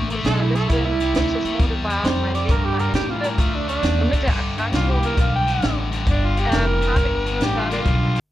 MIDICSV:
0, 0, Header, 1, 7, 480
1, 0, Start_track
1, 0, Tempo, 447427
1, 747, Time_signature, 4, 2, 24, 8
1, 8796, End_track
2, 0, Start_track
2, 0, Title_t, "Tenor saxophone"
2, 0, Program_c, 0, 66
2, 276, Note_on_c, 0, 69, 111
2, 433, Note_on_c, 0, 64, 95
2, 449, Note_off_c, 0, 69, 0
2, 585, Note_off_c, 0, 64, 0
2, 590, Note_on_c, 0, 69, 101
2, 733, Note_off_c, 0, 69, 0
2, 740, Note_on_c, 0, 64, 89
2, 898, Note_off_c, 0, 64, 0
2, 913, Note_on_c, 0, 64, 99
2, 1840, Note_off_c, 0, 64, 0
2, 2191, Note_on_c, 0, 72, 99
2, 2519, Note_on_c, 0, 74, 90
2, 2535, Note_off_c, 0, 72, 0
2, 2688, Note_on_c, 0, 70, 88
2, 2704, Note_off_c, 0, 74, 0
2, 2838, Note_on_c, 0, 67, 88
2, 2854, Note_off_c, 0, 70, 0
2, 3000, Note_on_c, 0, 70, 96
2, 3016, Note_off_c, 0, 67, 0
2, 3148, Note_off_c, 0, 70, 0
2, 3165, Note_on_c, 0, 67, 97
2, 3322, Note_on_c, 0, 65, 91
2, 3338, Note_off_c, 0, 67, 0
2, 3485, Note_on_c, 0, 70, 81
2, 3501, Note_off_c, 0, 65, 0
2, 3647, Note_on_c, 0, 65, 82
2, 3663, Note_off_c, 0, 70, 0
2, 3803, Note_on_c, 0, 62, 84
2, 3819, Note_off_c, 0, 65, 0
2, 3949, Note_off_c, 0, 62, 0
2, 3958, Note_on_c, 0, 62, 103
2, 4571, Note_off_c, 0, 62, 0
2, 8796, End_track
3, 0, Start_track
3, 0, Title_t, "Harmonica"
3, 0, Program_c, 1, 22
3, 5099, Note_on_c, 1, 65, 86
3, 5256, Note_on_c, 1, 67, 80
3, 5272, Note_off_c, 1, 65, 0
3, 5428, Note_on_c, 1, 70, 79
3, 5444, Note_off_c, 1, 67, 0
3, 5561, Note_off_c, 1, 70, 0
3, 5591, Note_on_c, 1, 77, 76
3, 5723, Note_off_c, 1, 77, 0
3, 5749, Note_on_c, 1, 79, 95
3, 6193, Note_off_c, 1, 79, 0
3, 6545, Note_on_c, 1, 62, 86
3, 6702, Note_on_c, 1, 65, 77
3, 6718, Note_off_c, 1, 62, 0
3, 6858, Note_on_c, 1, 67, 78
3, 6874, Note_off_c, 1, 65, 0
3, 6997, Note_off_c, 1, 67, 0
3, 7023, Note_on_c, 1, 70, 84
3, 7979, Note_on_c, 1, 67, 83
3, 7995, Note_off_c, 1, 70, 0
3, 8133, Note_on_c, 1, 65, 76
3, 8149, Note_off_c, 1, 67, 0
3, 8276, Note_off_c, 1, 65, 0
3, 8289, Note_on_c, 1, 58, 62
3, 8289, Note_on_c, 1, 62, 62
3, 8289, Note_on_c, 1, 65, 88
3, 8356, Note_off_c, 1, 62, 0
3, 8382, Note_off_c, 1, 58, 0
3, 8796, Note_off_c, 1, 65, 0
3, 8796, End_track
4, 0, Start_track
4, 0, Title_t, "Overdriven electric guitar"
4, 0, Program_c, 2, 29
4, 117, Note_on_c, 2, 50, 66
4, 125, Note_on_c, 2, 57, 80
4, 254, Note_off_c, 2, 50, 0
4, 258, Note_off_c, 2, 57, 0
4, 283, Note_on_c, 2, 50, 80
4, 285, Note_on_c, 2, 57, 103
4, 566, Note_off_c, 2, 50, 0
4, 567, Note_off_c, 2, 57, 0
4, 606, Note_on_c, 2, 50, 74
4, 612, Note_on_c, 2, 57, 91
4, 739, Note_off_c, 2, 50, 0
4, 742, Note_off_c, 2, 57, 0
4, 761, Note_on_c, 2, 48, 84
4, 764, Note_on_c, 2, 55, 105
4, 1044, Note_off_c, 2, 48, 0
4, 1046, Note_off_c, 2, 55, 0
4, 1081, Note_on_c, 2, 48, 64
4, 1084, Note_on_c, 2, 55, 79
4, 1216, Note_off_c, 2, 48, 0
4, 1218, Note_off_c, 2, 55, 0
4, 1240, Note_on_c, 2, 48, 90
4, 1244, Note_on_c, 2, 57, 101
4, 1524, Note_off_c, 2, 48, 0
4, 1526, Note_off_c, 2, 57, 0
4, 1556, Note_on_c, 2, 48, 82
4, 1557, Note_on_c, 2, 57, 99
4, 1694, Note_off_c, 2, 48, 0
4, 1694, Note_off_c, 2, 57, 0
4, 1708, Note_on_c, 2, 48, 84
4, 1713, Note_on_c, 2, 55, 102
4, 1998, Note_off_c, 2, 48, 0
4, 2000, Note_off_c, 2, 55, 0
4, 2034, Note_on_c, 2, 48, 72
4, 2040, Note_on_c, 2, 55, 82
4, 2172, Note_off_c, 2, 48, 0
4, 2175, Note_off_c, 2, 55, 0
4, 2186, Note_on_c, 2, 48, 91
4, 2187, Note_on_c, 2, 55, 96
4, 2476, Note_off_c, 2, 48, 0
4, 2477, Note_off_c, 2, 55, 0
4, 2513, Note_on_c, 2, 48, 86
4, 2518, Note_on_c, 2, 55, 81
4, 2651, Note_off_c, 2, 48, 0
4, 2654, Note_off_c, 2, 55, 0
4, 2672, Note_on_c, 2, 43, 84
4, 2675, Note_on_c, 2, 50, 90
4, 2959, Note_off_c, 2, 43, 0
4, 2961, Note_off_c, 2, 50, 0
4, 2998, Note_on_c, 2, 43, 79
4, 3004, Note_on_c, 2, 50, 81
4, 3134, Note_off_c, 2, 43, 0
4, 3137, Note_off_c, 2, 50, 0
4, 3149, Note_on_c, 2, 43, 85
4, 3153, Note_on_c, 2, 52, 101
4, 3438, Note_off_c, 2, 43, 0
4, 3440, Note_off_c, 2, 52, 0
4, 3462, Note_on_c, 2, 43, 75
4, 3468, Note_on_c, 2, 52, 93
4, 3606, Note_off_c, 2, 43, 0
4, 3609, Note_off_c, 2, 52, 0
4, 3624, Note_on_c, 2, 50, 85
4, 3630, Note_on_c, 2, 57, 105
4, 3915, Note_off_c, 2, 50, 0
4, 3918, Note_off_c, 2, 57, 0
4, 3944, Note_on_c, 2, 50, 67
4, 3949, Note_on_c, 2, 57, 82
4, 4087, Note_off_c, 2, 50, 0
4, 4089, Note_off_c, 2, 57, 0
4, 4104, Note_on_c, 2, 50, 85
4, 4105, Note_on_c, 2, 57, 100
4, 4395, Note_off_c, 2, 50, 0
4, 4395, Note_off_c, 2, 57, 0
4, 4424, Note_on_c, 2, 50, 81
4, 4431, Note_on_c, 2, 57, 84
4, 4566, Note_off_c, 2, 50, 0
4, 4570, Note_off_c, 2, 57, 0
4, 4578, Note_on_c, 2, 43, 84
4, 4580, Note_on_c, 2, 50, 90
4, 4872, Note_off_c, 2, 43, 0
4, 4873, Note_off_c, 2, 50, 0
4, 4903, Note_on_c, 2, 43, 72
4, 4911, Note_on_c, 2, 50, 69
4, 5046, Note_off_c, 2, 43, 0
4, 5050, Note_off_c, 2, 50, 0
4, 5062, Note_on_c, 2, 43, 75
4, 5068, Note_on_c, 2, 52, 95
4, 5354, Note_off_c, 2, 43, 0
4, 5357, Note_off_c, 2, 52, 0
4, 5391, Note_on_c, 2, 43, 72
4, 5392, Note_on_c, 2, 52, 83
4, 5530, Note_off_c, 2, 43, 0
4, 5531, Note_off_c, 2, 52, 0
4, 5542, Note_on_c, 2, 43, 83
4, 5546, Note_on_c, 2, 50, 89
4, 5834, Note_off_c, 2, 43, 0
4, 5836, Note_off_c, 2, 50, 0
4, 5864, Note_on_c, 2, 43, 68
4, 5869, Note_on_c, 2, 50, 75
4, 6006, Note_off_c, 2, 43, 0
4, 6009, Note_off_c, 2, 50, 0
4, 6019, Note_on_c, 2, 43, 80
4, 6023, Note_on_c, 2, 50, 93
4, 6313, Note_off_c, 2, 43, 0
4, 6315, Note_off_c, 2, 50, 0
4, 6341, Note_on_c, 2, 43, 78
4, 6349, Note_on_c, 2, 50, 91
4, 6485, Note_off_c, 2, 43, 0
4, 6489, Note_off_c, 2, 50, 0
4, 6501, Note_on_c, 2, 43, 76
4, 6512, Note_on_c, 2, 50, 88
4, 6794, Note_off_c, 2, 43, 0
4, 6800, Note_off_c, 2, 50, 0
4, 6829, Note_on_c, 2, 43, 67
4, 6834, Note_on_c, 2, 50, 76
4, 6970, Note_off_c, 2, 43, 0
4, 6972, Note_off_c, 2, 50, 0
4, 6987, Note_on_c, 2, 43, 79
4, 6988, Note_on_c, 2, 52, 99
4, 7278, Note_off_c, 2, 43, 0
4, 7278, Note_off_c, 2, 52, 0
4, 7307, Note_on_c, 2, 43, 74
4, 7309, Note_on_c, 2, 52, 91
4, 7449, Note_off_c, 2, 43, 0
4, 7450, Note_off_c, 2, 52, 0
4, 7464, Note_on_c, 2, 43, 82
4, 7467, Note_on_c, 2, 50, 92
4, 7756, Note_off_c, 2, 43, 0
4, 7758, Note_off_c, 2, 50, 0
4, 7785, Note_on_c, 2, 43, 64
4, 7787, Note_on_c, 2, 50, 79
4, 7920, Note_off_c, 2, 43, 0
4, 7929, Note_off_c, 2, 50, 0
4, 7933, Note_on_c, 2, 43, 88
4, 7941, Note_on_c, 2, 50, 92
4, 8231, Note_off_c, 2, 43, 0
4, 8235, Note_off_c, 2, 50, 0
4, 8261, Note_on_c, 2, 43, 83
4, 8263, Note_on_c, 2, 50, 85
4, 8403, Note_off_c, 2, 43, 0
4, 8408, Note_off_c, 2, 50, 0
4, 8416, Note_on_c, 2, 43, 85
4, 8419, Note_on_c, 2, 50, 92
4, 8713, Note_off_c, 2, 43, 0
4, 8714, Note_off_c, 2, 50, 0
4, 8743, Note_on_c, 2, 43, 74
4, 8747, Note_on_c, 2, 50, 81
4, 8796, Note_off_c, 2, 43, 0
4, 8796, Note_off_c, 2, 50, 0
4, 8796, End_track
5, 0, Start_track
5, 0, Title_t, "Upright bass"
5, 0, Program_c, 3, 32
5, 0, Note_on_c, 3, 33, 89
5, 252, Note_off_c, 3, 33, 0
5, 264, Note_on_c, 3, 35, 94
5, 731, Note_off_c, 3, 35, 0
5, 747, Note_on_c, 3, 36, 81
5, 1212, Note_off_c, 3, 36, 0
5, 1222, Note_on_c, 3, 38, 80
5, 1525, Note_off_c, 3, 38, 0
5, 1712, Note_on_c, 3, 40, 93
5, 2174, Note_off_c, 3, 40, 0
5, 2185, Note_on_c, 3, 41, 99
5, 2650, Note_off_c, 3, 41, 0
5, 2668, Note_on_c, 3, 43, 89
5, 3132, Note_off_c, 3, 43, 0
5, 3144, Note_on_c, 3, 45, 84
5, 3610, Note_off_c, 3, 45, 0
5, 3629, Note_on_c, 3, 38, 92
5, 4092, Note_off_c, 3, 38, 0
5, 4105, Note_on_c, 3, 40, 97
5, 4405, Note_off_c, 3, 40, 0
5, 4586, Note_on_c, 3, 43, 73
5, 5050, Note_off_c, 3, 43, 0
5, 5067, Note_on_c, 3, 36, 82
5, 5366, Note_off_c, 3, 36, 0
5, 5548, Note_on_c, 3, 35, 82
5, 6012, Note_off_c, 3, 35, 0
5, 6034, Note_on_c, 3, 33, 91
5, 6495, Note_off_c, 3, 33, 0
5, 6507, Note_on_c, 3, 31, 82
5, 6972, Note_off_c, 3, 31, 0
5, 6987, Note_on_c, 3, 29, 90
5, 7452, Note_off_c, 3, 29, 0
5, 7467, Note_on_c, 3, 31, 81
5, 7933, Note_off_c, 3, 31, 0
5, 7944, Note_on_c, 3, 33, 86
5, 8412, Note_off_c, 3, 33, 0
5, 8431, Note_on_c, 3, 35, 88
5, 8796, Note_off_c, 3, 35, 0
5, 8796, End_track
6, 0, Start_track
6, 0, Title_t, "Muted upright bass strokes"
6, 1550, Note_on_c, 9, 29, 42
6, 1658, Note_off_c, 9, 29, 0
6, 4433, Note_on_c, 9, 29, 43
6, 4541, Note_off_c, 9, 29, 0
6, 5390, Note_on_c, 9, 29, 38
6, 5497, Note_off_c, 9, 29, 0
6, 8796, End_track
7, 0, Start_track
7, 0, Title_t, "Drums"
7, 108, Note_on_c, 9, 42, 63
7, 216, Note_off_c, 9, 42, 0
7, 264, Note_on_c, 9, 42, 93
7, 278, Note_on_c, 9, 38, 122
7, 371, Note_off_c, 9, 42, 0
7, 385, Note_off_c, 9, 38, 0
7, 592, Note_on_c, 9, 42, 64
7, 699, Note_off_c, 9, 42, 0
7, 745, Note_on_c, 9, 42, 84
7, 749, Note_on_c, 9, 36, 96
7, 853, Note_off_c, 9, 42, 0
7, 856, Note_off_c, 9, 36, 0
7, 1073, Note_on_c, 9, 42, 58
7, 1087, Note_on_c, 9, 38, 31
7, 1181, Note_off_c, 9, 42, 0
7, 1195, Note_off_c, 9, 38, 0
7, 1230, Note_on_c, 9, 42, 88
7, 1244, Note_on_c, 9, 38, 119
7, 1337, Note_off_c, 9, 42, 0
7, 1351, Note_off_c, 9, 38, 0
7, 1556, Note_on_c, 9, 42, 59
7, 1664, Note_off_c, 9, 42, 0
7, 1712, Note_on_c, 9, 36, 109
7, 1714, Note_on_c, 9, 42, 83
7, 1728, Note_on_c, 9, 38, 30
7, 1819, Note_off_c, 9, 36, 0
7, 1821, Note_off_c, 9, 42, 0
7, 1835, Note_off_c, 9, 38, 0
7, 2039, Note_on_c, 9, 42, 59
7, 2146, Note_off_c, 9, 42, 0
7, 2195, Note_on_c, 9, 42, 86
7, 2209, Note_on_c, 9, 38, 119
7, 2302, Note_off_c, 9, 42, 0
7, 2316, Note_off_c, 9, 38, 0
7, 2517, Note_on_c, 9, 42, 62
7, 2531, Note_on_c, 9, 38, 32
7, 2624, Note_off_c, 9, 42, 0
7, 2638, Note_off_c, 9, 38, 0
7, 2671, Note_on_c, 9, 36, 106
7, 2673, Note_on_c, 9, 42, 81
7, 2778, Note_off_c, 9, 36, 0
7, 2780, Note_off_c, 9, 42, 0
7, 2995, Note_on_c, 9, 42, 55
7, 3102, Note_off_c, 9, 42, 0
7, 3149, Note_on_c, 9, 42, 88
7, 3163, Note_on_c, 9, 38, 120
7, 3256, Note_off_c, 9, 42, 0
7, 3270, Note_off_c, 9, 38, 0
7, 3474, Note_on_c, 9, 42, 66
7, 3582, Note_off_c, 9, 42, 0
7, 3628, Note_on_c, 9, 36, 104
7, 3632, Note_on_c, 9, 42, 85
7, 3736, Note_off_c, 9, 36, 0
7, 3739, Note_off_c, 9, 42, 0
7, 3956, Note_on_c, 9, 42, 62
7, 4063, Note_off_c, 9, 42, 0
7, 4109, Note_on_c, 9, 42, 96
7, 4123, Note_on_c, 9, 38, 120
7, 4217, Note_off_c, 9, 42, 0
7, 4231, Note_off_c, 9, 38, 0
7, 4432, Note_on_c, 9, 36, 77
7, 4433, Note_on_c, 9, 42, 66
7, 4447, Note_on_c, 9, 38, 34
7, 4539, Note_off_c, 9, 36, 0
7, 4540, Note_off_c, 9, 42, 0
7, 4554, Note_off_c, 9, 38, 0
7, 4587, Note_on_c, 9, 49, 92
7, 4588, Note_on_c, 9, 36, 109
7, 4694, Note_off_c, 9, 49, 0
7, 4695, Note_off_c, 9, 36, 0
7, 4912, Note_on_c, 9, 42, 55
7, 5019, Note_off_c, 9, 42, 0
7, 5070, Note_on_c, 9, 42, 84
7, 5084, Note_on_c, 9, 38, 111
7, 5177, Note_off_c, 9, 42, 0
7, 5191, Note_off_c, 9, 38, 0
7, 5393, Note_on_c, 9, 42, 59
7, 5500, Note_off_c, 9, 42, 0
7, 5550, Note_on_c, 9, 36, 100
7, 5552, Note_on_c, 9, 42, 79
7, 5566, Note_on_c, 9, 38, 28
7, 5657, Note_off_c, 9, 36, 0
7, 5659, Note_off_c, 9, 42, 0
7, 5673, Note_off_c, 9, 38, 0
7, 5877, Note_on_c, 9, 42, 56
7, 5891, Note_on_c, 9, 38, 29
7, 5984, Note_off_c, 9, 42, 0
7, 5998, Note_off_c, 9, 38, 0
7, 6030, Note_on_c, 9, 42, 75
7, 6044, Note_on_c, 9, 38, 114
7, 6137, Note_off_c, 9, 42, 0
7, 6151, Note_off_c, 9, 38, 0
7, 6357, Note_on_c, 9, 42, 59
7, 6371, Note_on_c, 9, 38, 33
7, 6465, Note_off_c, 9, 42, 0
7, 6479, Note_off_c, 9, 38, 0
7, 6509, Note_on_c, 9, 36, 96
7, 6510, Note_on_c, 9, 42, 72
7, 6616, Note_off_c, 9, 36, 0
7, 6618, Note_off_c, 9, 42, 0
7, 6835, Note_on_c, 9, 42, 54
7, 6943, Note_off_c, 9, 42, 0
7, 6991, Note_on_c, 9, 42, 81
7, 7005, Note_on_c, 9, 38, 107
7, 7098, Note_off_c, 9, 42, 0
7, 7112, Note_off_c, 9, 38, 0
7, 7318, Note_on_c, 9, 42, 70
7, 7425, Note_off_c, 9, 42, 0
7, 7469, Note_on_c, 9, 36, 99
7, 7471, Note_on_c, 9, 42, 81
7, 7577, Note_off_c, 9, 36, 0
7, 7578, Note_off_c, 9, 42, 0
7, 7792, Note_on_c, 9, 42, 60
7, 7899, Note_off_c, 9, 42, 0
7, 7946, Note_on_c, 9, 42, 89
7, 7960, Note_on_c, 9, 38, 109
7, 8053, Note_off_c, 9, 42, 0
7, 8067, Note_off_c, 9, 38, 0
7, 8274, Note_on_c, 9, 42, 60
7, 8288, Note_on_c, 9, 38, 29
7, 8381, Note_off_c, 9, 42, 0
7, 8395, Note_off_c, 9, 38, 0
7, 8426, Note_on_c, 9, 42, 77
7, 8429, Note_on_c, 9, 36, 101
7, 8533, Note_off_c, 9, 42, 0
7, 8537, Note_off_c, 9, 36, 0
7, 8752, Note_on_c, 9, 42, 60
7, 8796, Note_off_c, 9, 42, 0
7, 8796, End_track
0, 0, End_of_file